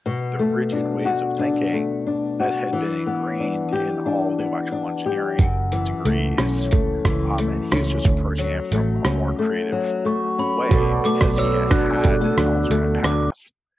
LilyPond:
<<
  \new Staff \with { instrumentName = "Glockenspiel" } { \time 4/4 \key b \minor \tempo 4 = 90 r1 | r1 | r1 | r2. cis'''8 b''8~ |
b''8 d'''8 e'''8 fis'''2 d'''8 | }
  \new Staff \with { instrumentName = "Synth keys" } { \time 4/4 \key b \minor r1 | r1 | r1 | r1 |
<b fis' a' d''>1 | }
  \new Staff \with { instrumentName = "Nylon-string guitar" } { \time 4/4 \key b \minor b,8 a8 d'8 fis'8 d'8 a8 d'8 fis'8 | e8 b8 d'8 g'8 d'8 b8 d'8 g'8 | fis,8 e8 a8 cis'8 a8 e8 a8 cis'8 | r8 fis8 a8 cis'8 a8 fis8 a8 cis'8 |
b,8 a8 fis8 d'8 g16 a16 d'8 a8 d'8 | }
  \new Staff \with { instrumentName = "Picked electric bass" } { \clef bass \time 4/4 \key b \minor r1 | r1 | fis,,4 cis,8 b,,8 cis,8 cis,4 cis,8 | d,4 a,,8 cis,8 r2 |
b,,8 r16 b,,4~ b,,16 b,8 d,8 d,8 d,8 | }
  \new DrumStaff \with { instrumentName = "Drums" } \drummode { \time 4/4 r4 r4 r4 r4 | r4 r4 r4 r4 | <hh bd>8 hh8 hh8 <hh ss>8 <hh bd>8 <hh bd ss>8 hh8 <hh ss>8 | <hh bd>8 hh8 hh8 <hh ss>8 r4 r4 |
<hh bd>8 hh16 <bd ss>16 hh8 <hh bd ss>8 <hh bd>8 <hh ss>8 hh8 <hh ss>8 | }
>>